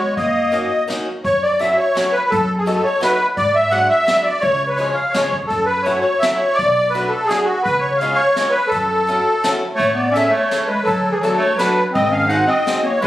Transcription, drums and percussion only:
0.17 kick, closed hi-hat
0.53 closed hi-hat
0.90 snare, closed hi-hat
1.25 kick, closed hi-hat
1.61 closed hi-hat
1.97 snare, closed hi-hat
2.32 kick, closed hi-hat
2.68 closed hi-hat
3.02 snare, closed hi-hat
3.37 kick, closed hi-hat
3.72 closed hi-hat
4.08 snare, closed hi-hat
4.42 kick, closed hi-hat
4.78 closed hi-hat
5.14 snare, closed hi-hat
5.50 kick, closed hi-hat
5.87 closed hi-hat
6.23 snare, closed hi-hat
6.58 kick, closed hi-hat
6.95 closed hi-hat
7.30 snare, closed hi-hat
7.66 kick, closed hi-hat
8.00 closed hi-hat
8.36 snare, closed hi-hat
8.71 kick, closed hi-hat
9.07 closed hi-hat
9.44 snare, closed hi-hat
9.79 kick, closed hi-hat
10.15 closed hi-hat
10.51 snare, closed hi-hat
10.87 kick, closed hi-hat
11.23 closed hi-hat
11.59 snare, closed hi-hat
11.95 kick, closed hi-hat
12.31 closed hi-hat
12.67 snare, closed hi-hat
13.04 closed hi-hat

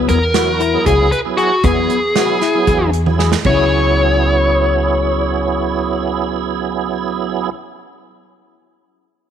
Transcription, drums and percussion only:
0.09 closed hi-hat
0.34 snare, closed hi-hat
0.60 closed hi-hat
0.86 kick, closed hi-hat
1.12 closed hi-hat
1.38 closed hi-hat
1.64 kick, closed hi-hat
1.90 closed hi-hat
2.16 snare, closed hi-hat
2.41 snare, closed hi-hat
2.67 kick, closed hi-hat
2.93 closed hi-hat
3.06 high tom
3.19 snare
3.32 snare
3.44 kick, crash

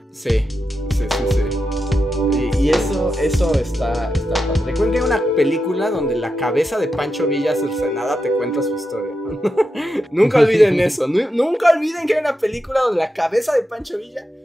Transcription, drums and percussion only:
0.30 kick, closed hi-hat
0.50 closed hi-hat
0.70 closed hi-hat
0.91 kick, closed hi-hat
1.11 clap, closed hi-hat
1.31 kick, closed hi-hat
1.51 closed hi-hat
1.72 closed hi-hat
1.77 closed hi-hat
1.82 closed hi-hat
1.87 closed hi-hat
1.92 kick, closed hi-hat
2.12 closed hi-hat
2.32 closed hi-hat
2.53 kick, closed hi-hat
2.73 clap, closed hi-hat
2.93 closed hi-hat
3.13 closed hi-hat
3.34 kick, closed hi-hat
3.39 closed hi-hat
3.44 closed hi-hat
3.49 closed hi-hat
3.54 kick, closed hi-hat
3.74 closed hi-hat
3.95 closed hi-hat
4.15 kick, closed hi-hat
4.35 clap, closed hi-hat
4.55 kick, closed hi-hat
4.76 closed hi-hat
4.96 closed hi-hat
5.01 closed hi-hat
5.06 closed hi-hat
5.11 closed hi-hat

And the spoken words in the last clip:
Sí, sí, sí, sí. Y, y eso, eso está, está padre. Recuerden que hay una película donde la cabeza de Pancho Villa cercenada te cuenta su historia. nunca olviden eso. nu- nunca olviden que hay una película donde la cabeza de Pancho Villa